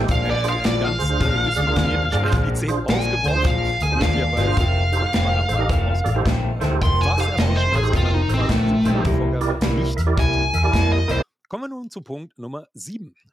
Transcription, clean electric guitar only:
0.08 0.32 A#2 medium
0.08 0.32 F3 medium
0.08 0.32 G#3 medium
0.08 0.33 D4 medium
0.64 0.88 A#2 medium
0.64 0.88 F3 medium
0.64 0.88 G#3 medium
0.64 0.88 D4 medium
1.20 1.44 A#2 medium
1.20 1.44 F3 medium
1.20 1.44 G#3 medium
1.20 1.45 D4 medium
1.67 muted clean electric guitar stroke soft
1.76 2.00 A#2 medium
1.76 2.00 F3 medium
1.76 2.00 G#3 medium
1.76 2.00 D4 medium
2.12 2.26 A#2 medium
2.12 2.26 F3 medium
2.12 2.26 G#3 medium
2.12 2.26 D4 medium
2.33 2.56 A#2 medium
2.33 2.56 F3 medium
2.33 2.57 G#3 medium
2.33 2.57 D4 medium
2.89 3.12 A#2 medium
2.89 3.12 F3 loud
2.89 3.12 G#3 loud
2.89 3.12 D4 medium
3.43 3.67 A#2 medium
3.43 3.68 F3 medium
3.43 3.68 G#3 medium
3.43 3.68 D4 loud
3.90 muted clean electric guitar stroke medium
4.00 4.24 A#2 medium
4.00 4.24 F3 medium
4.00 4.24 G#3 medium
4.00 4.24 D4 medium
4.37 4.50 A#2 medium
4.37 4.50 F3 medium
4.37 4.50 G#3 medium
4.37 4.50 D4 medium
4.57 4.80 F2 medium
4.57 4.81 D#3 medium
4.57 4.81 A3 medium
4.57 4.81 C4 medium
5.12 5.36 F2 medium
5.12 5.37 D#3 medium
5.12 5.37 A3 loud
5.12 5.37 C4 loud
5.69 5.93 F2 medium
5.69 5.93 D#3 medium
5.69 5.93 A3 medium
5.69 5.93 C4 medium
6.15 muted clean electric guitar stroke medium
6.25 6.48 F2 medium
6.25 6.49 D#3 loud
6.25 6.49 A3 loud
6.25 6.49 C4 loud
6.60 6.74 F2 medium
6.60 6.74 D#3 medium
6.60 6.74 A3 medium
6.60 6.74 C4 medium
6.82 7.05 F2 medium
6.82 7.05 D#3 medium
6.82 7.05 A3 medium
6.82 7.05 C4 medium
7.38 7.61 F2 medium
7.38 7.61 D#3 medium
7.38 7.61 A3 medium
7.38 7.61 C4 medium
7.92 8.16 F2 medium
7.92 8.16 D#3 medium
7.92 8.16 A3 medium
7.92 8.17 C4 medium
8.39 muted clean electric guitar stroke soft
8.50 8.73 F2 medium
8.50 8.73 D#3 loud
8.50 8.73 A3 medium
8.50 8.73 C4 medium
8.85 8.98 F2 medium
8.85 8.98 D#3 medium
8.85 8.99 A3 medium
8.85 8.99 C4 medium
9.05 9.28 C3 medium
9.05 9.29 G3 medium
9.05 9.29 A#3 medium
9.05 9.29 E4 medium
9.62 9.85 C3 medium
9.62 9.85 G3 medium
9.62 9.85 A#3 loud
9.62 9.85 E4 medium
10.17 10.40 C3 medium
10.17 10.40 G3 medium
10.17 10.41 A#3 medium
10.17 10.41 E4 medium
10.63 muted clean electric guitar stroke soft
10.73 10.96 C3 medium
10.73 10.96 G3 loud
10.73 10.97 A#3 loud
10.73 10.97 E4 loud
11.08 11.21 C3 medium
11.08 11.22 G3 medium
11.08 11.22 A#3 medium
11.08 11.22 E4 medium

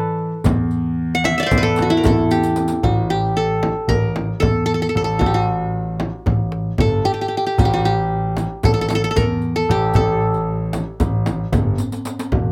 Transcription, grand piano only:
0.00 0.31 E3 medium
0.45 1.32 E2 loud
1.51 1.94 E2 medium
2.03 2.68 E2 medium
2.83 3.69 A1 medium
3.88 4.31 A1 medium
4.41 4.85 E2 medium
4.95 5.17 A1 medium
5.21 6.07 A1 medium
6.27 6.70 A1 medium
6.79 7.01 G1 medium
7.58 8.44 A1 loud
8.64 9.07 A1 medium
9.16 9.59 E2 medium
9.69 9.91 A1 loud
9.94 10.81 A1 loud
11.00 11.43 A1 medium
11.52 11.74 G1 medium
12.32 12.51 E1 medium

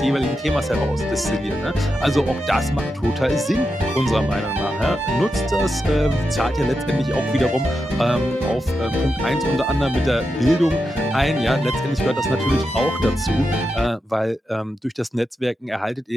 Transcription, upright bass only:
0.00 0.20 D2 medium
0.21 0.46 F2 medium
0.47 0.72 D#2 medium
0.73 0.98 D2 medium
0.98 1.23 C2 medium
1.24 1.49 A#1 medium
1.49 1.74 F1 medium
1.75 2.00 G1 medium
2.00 2.25 F1 medium
2.26 2.51 F2 medium
2.52 2.76 D2 medium
2.77 3.02 G2 medium
3.02 3.27 F2 medium
3.28 3.53 A2 medium
3.54 3.79 G2 medium
3.80 4.05 F2 medium
4.06 4.30 D2 medium
4.31 4.45 A2 medium
4.45 muted upright bass stroke soft
4.56 4.81 G2 medium
4.82 4.96 D#2 medium
4.97 muted upright bass stroke soft
5.07 5.32 C2 medium
5.33 5.58 A#1 medium
5.59 5.84 A1 medium
5.84 6.10 G1 medium
6.10 6.35 A1 medium
6.35 6.61 C2 medium
6.61 6.86 A#1 medium
6.87 7.12 D2 medium
7.13 7.37 A2 medium
7.38 7.63 F2 medium
7.64 7.89 D#2 medium
7.89 8.14 D2 medium
8.15 8.29 C2 medium
8.29 muted upright bass stroke soft
8.41 8.65 D#2 medium
8.66 8.91 E2 medium
8.92 9.16 C2 medium
9.17 9.31 A#1 medium
9.32 muted upright bass stroke soft
9.43 9.57 B1 medium
9.57 muted upright bass stroke soft
9.69 9.82 C2 medium
9.84 muted upright bass stroke soft
9.95 10.19 D2 medium
10.20 10.44 D#2 medium
10.45 10.69 F2 medium
10.70 10.95 G2 medium
10.95 11.20 A2 medium
11.21 11.46 A#2 medium
11.46 11.71 D3 medium
11.72 11.97 C3 medium
11.98 12.23 A#2 medium
12.23 12.48 G2 medium
12.49 12.74 D#2 medium
12.74 12.99 F2 medium
13.00 13.25 F1 medium
13.26 13.51 G1 medium
13.52 13.76 A1 medium
13.77 13.89 A#1 medium

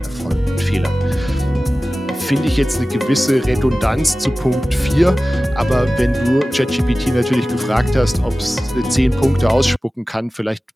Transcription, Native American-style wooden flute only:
0.32 0.87 A#4 loud
0.86 0.91 C5 medium
0.90 1.28 B4 loud
1.28 1.34 C5 medium
1.33 2.16 B4 loud
2.20 4.32 F#4 medium
4.63 5.19 B4 loud
5.17 5.59 C#5 loud
5.60 6.52 C#5 loud
6.51 8.68 G#4 medium
8.96 9.01 B4 medium
9.00 9.52 A#4 medium
9.50 9.76 B4 loud

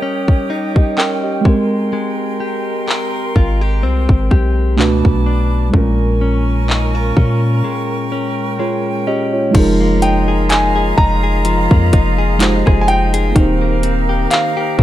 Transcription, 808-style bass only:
3.36 3.85 G#1 loud
3.84 4.08 C2 loud
4.09 4.30 G#1 loud
4.32 4.80 B1 loud
4.79 5.03 C#2 loud
5.05 5.71 B1 medium
5.74 7.13 A#1 loud
7.17 7.63 A#2 loud
9.55 10.94 F1 loud
10.98 11.68 F1 loud
11.71 11.92 F2 loud
11.94 12.64 F1 loud
12.67 13.33 F1 medium
13.36 14.27 D#1 loud
14.79 14.83 D#1 loud

